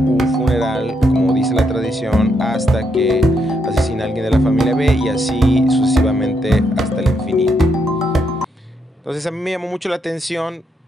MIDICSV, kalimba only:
0, 0, Header, 1, 2, 480
1, 0, Start_track
1, 0, Key_signature, 1, "minor"
1, 0, Tempo, 548446
1, 898, Time_signature, 4, 2, 24, 8
1, 7390, End_track
2, 0, Start_track
2, 0, Title_t, "Kalimba"
2, 0, Program_c, 0, 108
2, 0, Note_on_c, 0, 50, 65
2, 0, Note_on_c, 0, 60, 62
2, 172, Note_on_c, 0, 79, 56
2, 176, Note_off_c, 0, 60, 0
2, 299, Note_on_c, 0, 78, 66
2, 539, Note_on_c, 0, 83, 53
2, 541, Note_off_c, 0, 79, 0
2, 542, Note_off_c, 0, 78, 0
2, 658, Note_on_c, 0, 71, 61
2, 779, Note_on_c, 0, 79, 49
2, 879, Note_off_c, 0, 50, 0
2, 889, Note_on_c, 0, 60, 66
2, 896, Note_off_c, 0, 83, 0
2, 896, Note_on_c, 0, 48, 60
2, 898, Note_off_c, 0, 71, 0
2, 1012, Note_on_c, 0, 76, 60
2, 1022, Note_off_c, 0, 79, 0
2, 1128, Note_on_c, 0, 78, 62
2, 1134, Note_off_c, 0, 60, 0
2, 1242, Note_off_c, 0, 78, 0
2, 1252, Note_on_c, 0, 78, 63
2, 1357, Note_off_c, 0, 76, 0
2, 1368, Note_on_c, 0, 76, 61
2, 1499, Note_off_c, 0, 78, 0
2, 1613, Note_on_c, 0, 71, 59
2, 1740, Note_off_c, 0, 76, 0
2, 1840, Note_off_c, 0, 48, 0
2, 1853, Note_on_c, 0, 55, 64
2, 1857, Note_off_c, 0, 71, 0
2, 1865, Note_on_c, 0, 57, 70
2, 2097, Note_off_c, 0, 55, 0
2, 2100, Note_on_c, 0, 76, 58
2, 2227, Note_on_c, 0, 72, 70
2, 2467, Note_off_c, 0, 72, 0
2, 2467, Note_off_c, 0, 76, 0
2, 2471, Note_on_c, 0, 78, 52
2, 2580, Note_on_c, 0, 66, 69
2, 2708, Note_on_c, 0, 76, 57
2, 2805, Note_off_c, 0, 57, 0
2, 2821, Note_off_c, 0, 66, 0
2, 2822, Note_on_c, 0, 52, 65
2, 2823, Note_off_c, 0, 78, 0
2, 2824, Note_on_c, 0, 64, 72
2, 2948, Note_off_c, 0, 76, 0
2, 2949, Note_on_c, 0, 78, 55
2, 3060, Note_on_c, 0, 79, 59
2, 3063, Note_off_c, 0, 64, 0
2, 3177, Note_off_c, 0, 79, 0
2, 3187, Note_on_c, 0, 79, 62
2, 3297, Note_on_c, 0, 76, 54
2, 3303, Note_off_c, 0, 78, 0
2, 3428, Note_off_c, 0, 79, 0
2, 3532, Note_on_c, 0, 72, 64
2, 3666, Note_off_c, 0, 76, 0
2, 3763, Note_off_c, 0, 52, 0
2, 3778, Note_off_c, 0, 72, 0
2, 3778, Note_on_c, 0, 50, 66
2, 3778, Note_on_c, 0, 60, 65
2, 4017, Note_on_c, 0, 79, 62
2, 4020, Note_off_c, 0, 60, 0
2, 4139, Note_on_c, 0, 78, 64
2, 4383, Note_on_c, 0, 83, 51
2, 4384, Note_off_c, 0, 78, 0
2, 4386, Note_off_c, 0, 79, 0
2, 4505, Note_on_c, 0, 71, 69
2, 4630, Note_on_c, 0, 79, 53
2, 4721, Note_off_c, 0, 50, 0
2, 4740, Note_off_c, 0, 83, 0
2, 4741, Note_on_c, 0, 60, 65
2, 4744, Note_off_c, 0, 71, 0
2, 4749, Note_on_c, 0, 48, 59
2, 4867, Note_on_c, 0, 76, 51
2, 4869, Note_off_c, 0, 79, 0
2, 4976, Note_on_c, 0, 78, 60
2, 4981, Note_off_c, 0, 60, 0
2, 5091, Note_off_c, 0, 78, 0
2, 5101, Note_on_c, 0, 78, 59
2, 5204, Note_off_c, 0, 76, 0
2, 5214, Note_on_c, 0, 76, 57
2, 5344, Note_off_c, 0, 78, 0
2, 5455, Note_on_c, 0, 71, 62
2, 5583, Note_off_c, 0, 76, 0
2, 5685, Note_off_c, 0, 48, 0
2, 5685, Note_on_c, 0, 55, 58
2, 5698, Note_off_c, 0, 71, 0
2, 5700, Note_on_c, 0, 57, 63
2, 5929, Note_on_c, 0, 76, 56
2, 5932, Note_off_c, 0, 55, 0
2, 6055, Note_on_c, 0, 72, 61
2, 6296, Note_on_c, 0, 78, 54
2, 6299, Note_off_c, 0, 72, 0
2, 6300, Note_off_c, 0, 76, 0
2, 6410, Note_on_c, 0, 66, 68
2, 6537, Note_on_c, 0, 76, 52
2, 6637, Note_off_c, 0, 57, 0
2, 6648, Note_on_c, 0, 52, 69
2, 6649, Note_on_c, 0, 64, 72
2, 6652, Note_off_c, 0, 78, 0
2, 6653, Note_off_c, 0, 66, 0
2, 6775, Note_on_c, 0, 79, 60
2, 6779, Note_off_c, 0, 76, 0
2, 6890, Note_on_c, 0, 84, 59
2, 6891, Note_off_c, 0, 64, 0
2, 7003, Note_off_c, 0, 79, 0
2, 7012, Note_on_c, 0, 88, 60
2, 7013, Note_on_c, 0, 79, 68
2, 7239, Note_off_c, 0, 84, 0
2, 7249, Note_on_c, 0, 84, 54
2, 7256, Note_off_c, 0, 79, 0
2, 7354, Note_off_c, 0, 84, 0
2, 7362, Note_on_c, 0, 83, 55
2, 7368, Note_off_c, 0, 88, 0
2, 7390, Note_off_c, 0, 52, 0
2, 7390, Note_off_c, 0, 83, 0
2, 7390, End_track
0, 0, End_of_file